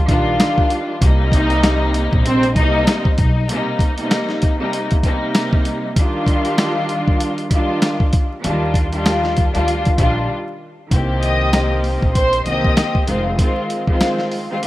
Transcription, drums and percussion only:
0.08 kick medium
0.08 closed hi-hat medium
0.40 snare loud
0.40 snare medium
0.40 closed hi-hat loud
0.58 kick medium
0.70 closed hi-hat medium
1.02 kick loud
1.02 closed hi-hat loud
1.32 kick medium
1.32 closed hi-hat medium
1.50 closed hi-hat medium
1.63 snare loud
1.63 snare medium
1.63 closed hi-hat medium
1.94 closed hi-hat medium
2.13 kick loud
2.26 closed hi-hat medium
2.43 closed hi-hat medium
2.56 kick medium
2.56 closed hi-hat medium
2.87 snare loud
2.87 closed hi-hat loud
3.05 kick loud
3.18 kick loud
3.18 closed hi-hat medium
3.49 closed hi-hat loud
3.79 kick medium
3.79 closed hi-hat medium
3.98 closed hi-hat medium
4.11 snare loud
4.11 snare medium
4.11 closed hi-hat medium
4.29 snare soft
4.42 kick loud
4.42 closed hi-hat medium
4.73 closed hi-hat medium
4.91 kick medium
4.91 closed hi-hat medium
5.03 kick medium
5.03 closed hi-hat medium
5.35 snare loud
5.35 snare medium
5.35 closed hi-hat loud
5.53 kick loud
5.65 closed hi-hat medium
5.96 kick loud
5.96 closed hi-hat loud
6.27 kick medium
6.27 closed hi-hat medium
6.45 closed hi-hat medium
6.58 snare loud
6.58 snare medium
6.58 closed hi-hat medium
6.89 closed hi-hat medium
7.08 kick loud
7.20 closed hi-hat medium
7.38 closed hi-hat medium
7.51 kick medium
7.51 closed hi-hat medium
7.82 snare loud
7.82 snare medium
7.82 closed hi-hat loud
8.00 kick loud
8.13 kick loud
8.13 closed hi-hat medium
8.44 closed hi-hat loud
8.74 kick medium
8.74 closed hi-hat medium
8.93 closed hi-hat medium
9.06 snare loud
9.06 snare medium
9.06 closed hi-hat medium
9.24 snare soft
9.37 kick loud
9.37 closed hi-hat medium
9.55 closed hi-hat medium
9.68 closed hi-hat medium
9.85 kick medium
9.85 closed hi-hat medium
9.98 kick medium
9.98 closed hi-hat medium
10.91 kick loud
10.91 closed hi-hat loud
11.23 closed hi-hat medium
11.53 snare loud
11.53 snare medium
11.53 closed hi-hat medium
11.84 open hi-hat medium
12.02 kick medium
12.15 kick medium
12.15 closed hi-hat medium
12.33 closed hi-hat medium
12.46 closed hi-hat medium
12.64 kick medium
12.77 snare loud
12.77 snare medium
12.77 closed hi-hat medium
12.95 kick medium
13.08 closed hi-hat medium
13.39 kick loud
13.39 closed hi-hat loud
13.70 closed hi-hat medium
13.87 kick medium
14.01 snare loud
14.01 snare medium
14.01 closed hi-hat medium
14.18 snare soft
14.31 open hi-hat soft
14.63 closed hi-hat medium

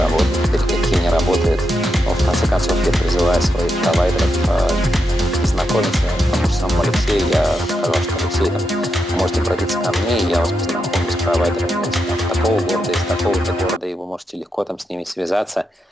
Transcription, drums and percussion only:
0.08 cross-stick medium
0.08 cabasa soft
0.19 snare medium
0.19 clap soft
0.19 open hi-hat medium
0.19 ride medium
0.34 cabasa medium
0.44 kick loud
0.44 cross-stick medium
0.44 ride medium
0.44 cabasa medium
0.59 cabasa soft
0.69 open hi-hat loud
0.69 ride medium
0.83 cross-stick medium
0.83 mid tom loud
0.83 cabasa medium
0.94 kick loud
0.94 clap loud
0.94 ride medium
0.94 cabasa medium
1.09 cabasa soft
1.19 open hi-hat medium
1.19 ride medium
1.34 cabasa medium
1.44 kick loud
1.44 ride medium
1.44 cabasa medium
1.59 cross-stick medium
1.59 cabasa soft
1.69 mid tom medium
1.69 open hi-hat loud
1.69 ride medium
1.84 snare medium
1.84 cabasa medium
1.94 kick loud
1.94 cross-stick medium
1.94 clap loud
1.94 ride medium
1.94 cabasa medium
2.09 cabasa soft
2.19 mid tom medium
2.19 open hi-hat medium
2.19 ride medium
2.34 cross-stick medium
2.34 snare medium
2.34 mid tom medium
2.34 cabasa medium
2.44 kick loud
2.44 ride medium
2.44 cabasa medium
2.59 cabasa soft
2.69 cross-stick medium
2.69 open hi-hat loud
2.69 ride medium
2.83 mid tom medium
2.83 cabasa medium
2.94 kick loud
2.94 clap loud
2.94 ride medium
2.94 cabasa medium
3.08 cross-stick medium
3.08 cabasa soft
3.19 open hi-hat medium
3.19 ride medium
3.34 cabasa medium
3.44 kick loud
3.44 cross-stick medium
3.44 ride medium
3.44 cabasa medium
3.59 cabasa soft
3.69 open hi-hat medium
3.69 ride medium
3.83 cross-stick medium
3.83 snare medium
3.83 cabasa medium
3.94 kick loud
3.94 clap loud
3.94 ride medium
3.94 cabasa medium
4.09 cabasa soft
4.19 cross-stick medium
4.19 snare medium
4.19 clap soft
4.19 open hi-hat medium
4.19 ride medium
4.34 cabasa medium
4.44 kick loud
4.44 ride medium
4.44 cabasa medium
4.58 cross-stick medium
4.58 cabasa soft
4.69 open hi-hat loud
4.69 ride medium
4.83 mid tom medium
4.83 cabasa medium
4.94 kick loud
4.94 cross-stick medium
4.94 clap loud
4.94 ride medium
4.94 cabasa medium
5.09 cabasa soft
5.19 snare soft
5.19 open hi-hat medium
5.19 ride medium
5.33 cross-stick medium
5.33 cabasa medium
5.44 kick loud
5.44 ride medium
5.44 cabasa medium
5.59 clap soft
5.59 cabasa soft
5.69 cross-stick medium
5.69 mid tom medium
5.69 open hi-hat loud
5.69 ride medium
5.83 snare medium
5.83 cabasa medium
5.94 kick loud
5.94 clap loud
5.94 ride medium
5.94 cabasa medium
6.09 cross-stick medium
6.09 cabasa soft
6.19 mid tom medium
6.19 open hi-hat medium
6.19 ride medium
6.34 snare medium
6.34 mid tom loud
6.34 cabasa medium
6.44 kick loud
6.44 cross-stick medium
6.44 ride medium
6.44 cabasa medium
6.59 cabasa soft
6.69 snare soft
6.69 open hi-hat loud
6.69 ride medium
6.84 cross-stick medium
6.84 mid tom loud
6.84 cabasa medium
6.94 kick loud
6.94 clap loud
6.94 ride medium
6.94 cabasa medium
7.09 clap medium
7.09 cabasa soft
7.19 open hi-hat medium
7.19 ride medium
7.33 kick medium
7.33 clap loud
7.33 cabasa medium
7.44 crash medium
7.44 cabasa medium
7.59 cabasa soft
7.69 cross-stick medium
7.69 open hi-hat medium
7.84 cabasa medium
7.95 clap loud
7.95 cabasa medium
8.08 cross-stick medium
8.08 cabasa soft
8.19 clap soft
8.19 open hi-hat medium
8.34 cabasa medium
8.44 cross-stick medium
8.44 cabasa medium
8.59 cabasa soft
8.69 open hi-hat loud
8.83 cross-stick medium
8.83 cabasa medium
8.95 clap loud
8.95 cabasa medium
9.09 cabasa soft
9.19 cross-stick soft
9.19 open hi-hat medium
9.34 cabasa medium
9.45 cabasa medium
9.58 cross-stick medium
9.58 cabasa soft
9.69 open hi-hat loud
9.84 cabasa medium
9.94 cross-stick medium
9.94 clap loud
9.94 cabasa medium
10.09 cabasa soft
10.19 open hi-hat medium
10.33 cross-stick medium
10.33 cabasa medium
10.45 cabasa medium
10.59 cabasa soft
10.69 cross-stick medium
10.69 open hi-hat loud
10.84 cabasa medium
10.95 clap loud
10.95 cabasa medium
11.08 cross-stick medium
11.08 cabasa soft
11.19 open hi-hat medium
11.34 cabasa medium
11.44 cross-stick medium
11.44 cabasa medium
11.59 cabasa soft
11.69 open hi-hat loud
11.83 cross-stick medium
11.83 cabasa medium
11.95 clap loud
11.95 cabasa medium
12.09 cabasa soft
12.19 cross-stick medium
12.19 clap soft
12.19 open hi-hat medium
12.34 cabasa medium
12.45 cabasa medium
12.58 cross-stick medium
12.58 cabasa soft
12.69 open hi-hat loud
12.84 cabasa medium
12.94 cross-stick medium
12.94 clap loud
12.94 cabasa medium
13.09 cabasa soft
13.19 open hi-hat medium
13.33 cross-stick medium
13.33 cabasa medium
13.45 cabasa medium
13.59 cabasa soft
13.69 cross-stick medium
13.69 open hi-hat medium

